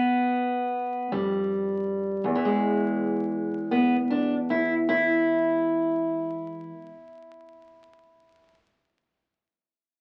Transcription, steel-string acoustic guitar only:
Already playing: B3
1.12 F2 G3
2.24 E2
2.35 E3
2.45 G#3
3.71 B3
4.10 D4
4.50 E4
4.89 E4

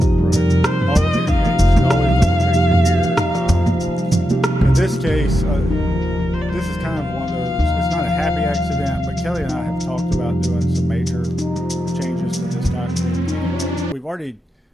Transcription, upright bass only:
Already playing: F2
0.96 F2
1.59 F1
1.77 C2
2.22 F2
3.49 F2
4.61 C2
5.07 D#2
7.59 D#2
10.12 F2
12.64 F2

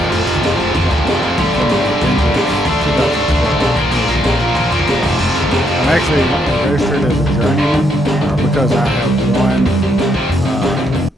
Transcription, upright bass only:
0.10 F1
0.26 F1
0.43 F1
0.58 F1
0.75 F1
0.89 D2
1.05 F1
1.21 F1
1.38 G1
1.53 G1
1.69 G1
2.02 G1
2.17 D2
2.32 G1
2.49 G1
2.65 D2
2.80 D2
2.96 D2
3.12 D2
3.28 D2
3.44 C2
3.60 B1
3.76 A#1
3.92 A#1
4.08 A#1
4.24 A#1
4.55 A#1
4.71 F2
4.86 E1
5.02 F1
5.17 F1
5.33 F1
5.49 F1
5.65 F1
5.83 F1
5.98 D2
6.14 F1
6.30 F#1
6.46 G1
6.78 G1
7.11 C2
7.42 G2
7.58 G1
7.73 G2
7.89 G1
8.05 G1
8.21 G1
8.37 G1
8.54 G1
8.70 G1
8.85 C2
9.02 C2
9.33 C2
9.65 F2
9.97 C3
10.14 F1
10.29 F2
10.45 F1
10.61 F1
10.78 F1
10.94 F1

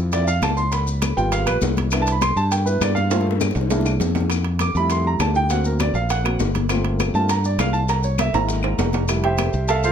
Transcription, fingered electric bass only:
Already playing: F2
0.42 C#2
1.17 G#1
1.47 A#1
1.62 C2
2.36 G2
2.81 G2
3.56 C2
4.00 F2
4.75 F2
5.19 D2
5.94 A#1
6.39 G1
7.14 G2
7.58 C2
8.34 G#1
8.78 F1
9.54 C2

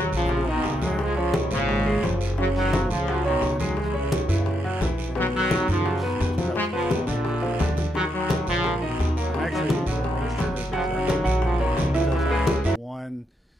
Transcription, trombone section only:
Already playing: D#3 F#3
0.14 C#3 F3
0.49 B2 D#3
0.83 D#3 F#3
1.00 F3 G#3
1.17 C#3 F3
1.35 B2 D#3
1.53 A#2 C#3
2.39 C#3 F#3
2.56 D#3 F#3
2.90 C#3 F3
3.25 B2 D#3
3.61 D#3 F#3
3.78 E3 G#3
3.96 C#3 E3
4.12 B2 D#3
4.31 A#2 C#3
5.18 D#3 F#3
5.35 D#3 F#3
5.70 C#3 F3
6.04 B2 D#3
6.38 D#3 F#3
6.56 F3 G#3
6.73 C#3 F3
6.91 B2 D#3
7.08 A#2 D3
7.95 D#3 F#3
8.13 D#3 F#3
8.48 C#3 F3
8.76 F3
8.83 B2 D#3
9.19 D#3 F#3
9.35 A#2 D#3
9.53 D#3 F#3
9.70 C#3 F3
9.88 D#3 B3
10.75 C#3 F3
10.92 D#3 F#3
11.43 C#3 F3
11.60 B2 D#3
11.96 A#2 C#3
12.12 C#3 E3
12.65 C#3 F#3

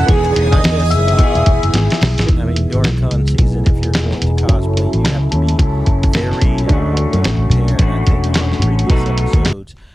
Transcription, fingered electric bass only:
0.08 E1
0.36 E1
0.63 E2
0.91 F#1
1.35 E1
1.46 E1
1.63 F#1
1.73 G#1
2.01 B1
2.17 G#1
2.29 E1
2.73 G#1
2.84 B1
3.11 C#2
3.38 B1
3.66 E1
4.21 E1
4.49 F#1
4.93 A1
5.04 C#2
5.32 D#2
5.59 C#2
5.87 F#1
6.42 B1
6.69 D2
7.13 F#2
7.24 A1
7.51 B1
7.79 A1
8.07 E1
8.62 A1
8.89 B1
9.33 D#2
9.45 F#1

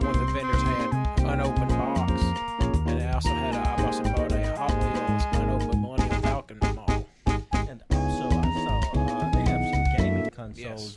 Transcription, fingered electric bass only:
0.14 C2
0.53 C2
0.80 muted fingered electric bass stroke
0.92 C3
1.05 muted fingered electric bass stroke
1.17 C2
1.57 C3
1.69 A#1
1.84 muted fingered electric bass stroke
1.96 F2
2.21 F2
2.48 muted fingered electric bass stroke
2.61 A#1
2.74 D#2
3.51 A#1
3.78 G#1
3.91 muted fingered electric bass stroke
4.04 G#1
4.30 G#1
4.69 G#1
4.95 muted fingered electric bass stroke
5.08 G#2
5.34 G#1
5.73 G#2
5.98 G#1
6.11 G#1
6.24 G#1
6.62 G#1
6.88 G#1
7.27 G#1
7.53 G#1
7.91 C#2
8.31 E2
8.57 muted fingered electric bass stroke
8.69 G#1
8.95 C#2
9.22 muted fingered electric bass stroke
9.33 B1
9.74 C#2
9.98 F#2

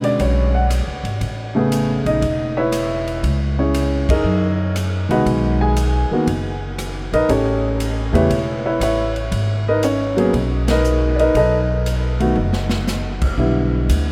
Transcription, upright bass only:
Already playing: B2
0.20 B1
0.87 C#2
1.03 G#1
1.21 A1
2.05 A#1
2.22 E1
3.23 C#2
4.09 F2
4.24 F#2
5.09 C2
5.26 B1
6.11 muted upright bass stroke
6.27 F#1
7.12 A#1
7.29 A1
8.13 E2
8.30 E1
8.80 A1
9.32 G#1
10.33 B1
11.35 B1
12.36 F#1
13.37 B1
13.89 D2

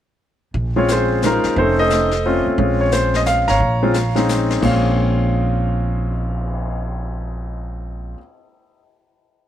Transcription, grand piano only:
0.76 G#3 C4 C#4 F4 C#5
0.92 F4 G#4 C5
1.24 G#3 C#4 D#4 A#4 C5
1.28 C#4 F4
1.58 A3 C4 C#4 D#4 A4 C5
1.79 A4 C5 D#5
2.25 A3 C4 C#4 F4
2.59 G#3 C4 C#4 F4
2.81 C#5
2.93 C5
3.16 D#5
3.27 F5
3.48 C#5 F5 A#5
3.83 G#3 C4 C#4 F4
4.15 G#3 C4 C#4 D#4
4.61 A#2 G#3 C4 C#4 F5

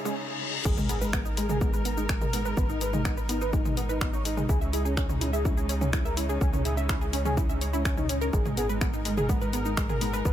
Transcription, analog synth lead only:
0.06 C#4
0.65 G#4
0.77 G#3
0.89 G#4
1.01 G#3
1.13 G#3
1.37 G#3
1.49 G#4
1.61 G#3
1.74 G#3
1.97 G#3
2.09 G#3
2.21 A#4
2.33 G#3
2.46 G#3
2.57 B4
2.70 D#4
2.81 B4
2.94 D#4
3.05 D#4
3.30 D#4
3.42 B4
3.53 D#4
3.66 D#4
3.90 D#4
4.02 D#4
4.14 C#5
4.25 D#4
4.37 D#4
4.49 G#4
4.61 C#4
4.73 G#4
4.85 C#4
4.97 C#4
5.21 C#4
5.33 G#4
5.45 C#4
5.57 C#4
5.81 C#4
5.93 C#4
6.05 A#4
6.17 C#4
6.29 C#4
6.41 G#4
6.53 C#4
6.65 G#4
6.77 C#4
6.89 C#4
7.13 C#4
7.25 G#4
7.38 C#4
7.50 C#4
7.74 C#4
7.86 C#4
7.98 D#4
8.10 C#4
8.22 C#4
8.34 G#4
8.46 G#3
8.57 G#4
8.69 G#3
8.82 G#3
9.05 G#3
9.17 G#4
9.29 G#3
9.41 G#3
9.65 G#3
9.77 G#3
9.89 A#4
10.01 G#3
10.13 G#3
10.25 B4

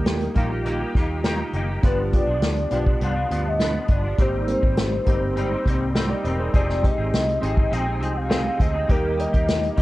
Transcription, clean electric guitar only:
Already playing: A#3 D#4 G4
0.35 D#3 A#3 D#4 G4
0.50 A#3 D#4 G4
0.65 D#3 A#3 D#4 G4
0.79 A#3 D#4 G4
0.94 D#3 A#3 D#4 G4
1.24 D#3 A#3 D#4 G4
1.38 A#3 D#4 G4
1.54 D#3 A#3 D#4 G4
1.69 A#3 D#4 G4
1.83 G2 F3 B3 D4
2.27 F3 B3 D4
2.71 G2 F3 B3 D4
2.85 F3 B3 D4
3.01 G2 F3 B3 D4
3.15 F3 B3 D4
3.30 G2 F3 B3 D4
3.59 G2 F3 B3 D4
3.74 F3 B3 D4
3.88 G2 F3 B3 D4
4.04 F3 B3 D4
4.19 G#2 G3 C4 D#4
4.61 G3 C4 D#4
5.05 G#2 G3 C4 D#4
5.36 G#2 G3 C4 D#4
5.50 G3 C4 D#4
5.65 G#2 G3 C4 D#4
5.95 G#2 G3 C4 D#4
6.09 G3 C4 D#4
6.24 G#2 G3 C4 D#4
6.38 G3 C4 D#4
6.53 F3 C4 D#4 G#4
6.97 C4 D#4 G#4
7.41 F3 C4 D#4 G#4
7.55 C4 D#4 G#4
7.71 F3 C4 D#4 G#4
7.85 C4 D#4 G#4
8.00 F3 C4 D#4 G#4
8.29 F3 C4 D#4 G#4
8.43 C4 D#4 G#4
8.58 F3 C4 D#4 G#4
8.73 C4 D#4 G#4
8.88 D#3 A#3 D#4 G4
9.32 A#3 D#4 G4
9.76 D#3 A#3 D#4 G4

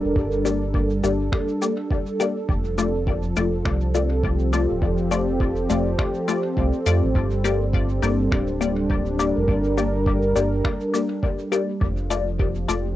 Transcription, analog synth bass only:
0.04 F1
0.16 G1
1.03 G1
2.49 F1
3.37 F1
3.65 C2
4.71 D1
4.82 F1
5.70 F1
6.57 C2
6.86 F2
7.04 A1
7.15 G1
8.02 G1
8.32 D1
9.37 F1
9.48 G1
10.36 G1
11.81 F1
12.69 F1

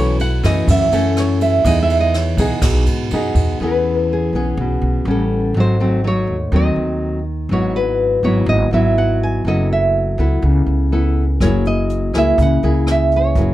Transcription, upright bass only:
Already playing: B1
0.43 F#2
0.68 F#2
0.92 F#2
1.64 E2
2.37 B1
2.62 B1
2.87 G#2
3.11 F#2
3.35 E2
3.60 E2
4.33 B1
4.57 B1
4.82 B1
5.05 A1
5.54 G#1
6.27 D#2
6.52 D#2
6.76 D#2
7.49 G#1
8.23 G#1
8.46 G#1
8.71 G#1
9.45 F#1
10.18 C#2
10.42 C#2
10.66 C#2
11.40 F#1
12.13 C#2
12.38 C#2
12.63 C#2
13.35 F#1

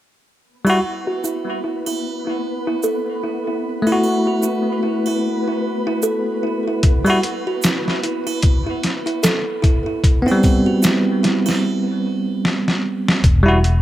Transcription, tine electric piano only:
0.65 G3 E4
0.70 F#4
3.82 A3
3.87 E4
3.92 F#4
7.05 G3 E4
7.10 F#4
10.22 B3
10.27 C4
10.31 G3
13.43 G3 E4
13.48 F#4

